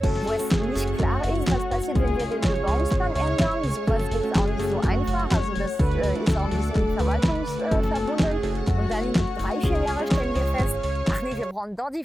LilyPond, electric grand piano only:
\new Staff \with { instrumentName = "Electric grand piano" } { \time 4/4 \key fis \minor \tempo 4 = 125 <a cis' fis' a'>8. <a cis' fis' a'>8. <a cis' fis' a'>2~ <a cis' fis' a'>8 | <gis cis' eis' gis'>8. <gis cis' eis' gis'>8. <gis cis' eis' gis'>2~ <gis cis' eis' gis'>8 | <a cis' fis' a'>8. <a cis' fis' a'>8. <a cis' fis' a'>2~ <a cis' fis' a'>8 | <a d' fis' a'>8. <a d' fis' a'>8. <a d' fis' a'>2~ <a d' fis' a'>8 |
<a cis' fis' a'>8. <a cis' fis' a'>8. <a cis' fis' a'>2~ <a cis' fis' a'>8 | <gis cis' eis' gis'>8. <gis cis' eis' gis'>8. <gis cis' eis' gis'>2~ <gis cis' eis' gis'>8 | }